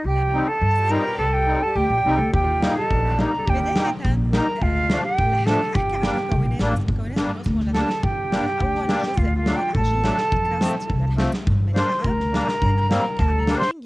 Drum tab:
SD |--------|--------|--o---oo|--o---o-|
BD |--------|--------|o---o---|o---o---|

SD |--o---o-|--oo--o-|--o-oooo|--oo-ooo|
BD |o---o---|o---o---|o---o---|o---o---|

SD |--o---oo|--o---oo|--oo-ooo|--o-o-oo|
BD |o---o---|o---o---|o---o---|o---o---|